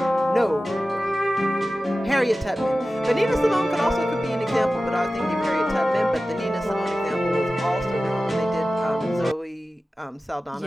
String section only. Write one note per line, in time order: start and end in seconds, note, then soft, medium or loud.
2.55 4.45 C5 medium
2.55 4.44 E5 medium
2.55 4.44 D6 medium
4.47 5.42 A#4 medium
4.47 5.41 G#5 medium
4.47 6.36 C#6 medium
5.43 6.37 G4 medium
5.43 6.37 D#5 medium
6.39 9.22 A4 medium
6.39 9.31 E5 medium
6.39 9.22 C6 medium
9.23 9.31 A5 medium
9.23 9.31 D6 medium